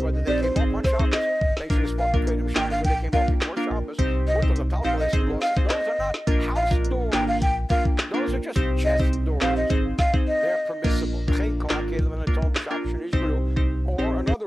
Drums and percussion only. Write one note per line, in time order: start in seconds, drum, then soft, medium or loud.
0.56 kick medium
0.56 closed hi-hat medium
0.84 kick loud
0.84 snare medium
1.00 kick loud
1.12 cross-stick medium
1.12 snare loud
1.12 clap medium
1.12 closed hi-hat medium
1.42 kick medium
1.57 snare medium
1.70 kick loud
1.70 closed hi-hat medium
2.14 kick loud
2.27 closed hi-hat medium
2.55 snare loud
2.55 clap medium
2.84 kick medium
2.84 closed hi-hat medium
3.13 kick loud
3.28 kick loud
3.41 snare loud
3.41 clap medium
3.41 closed hi-hat medium
3.99 kick loud
3.99 closed hi-hat medium
4.42 kick loud
4.56 closed hi-hat medium
5.13 kick loud
5.13 closed hi-hat medium
5.42 snare medium
5.57 kick loud
5.70 snare loud
5.70 clap medium
5.70 closed hi-hat medium
6.14 snare medium
6.27 kick loud
6.27 closed hi-hat medium
6.71 kick loud
6.84 closed hi-hat medium
7.12 snare loud
7.12 clap loud
7.42 kick medium
7.42 closed hi-hat medium
7.70 kick loud
7.85 kick loud
7.98 snare loud
7.98 clap medium
7.98 closed hi-hat medium
8.56 kick loud
8.56 closed hi-hat medium
9.00 kick loud
9.13 closed hi-hat medium
9.41 snare loud
9.41 clap medium
9.70 kick medium
9.70 closed hi-hat medium
9.99 kick loud
9.99 snare medium
10.14 kick loud
10.84 kick loud
10.84 crash medium
11.28 kick medium
11.70 snare loud
11.70 clap medium
11.99 kick medium
12.27 kick loud
12.42 kick medium
12.55 snare loud
12.55 clap medium
13.13 kick loud
13.57 kick medium
14.28 kick medium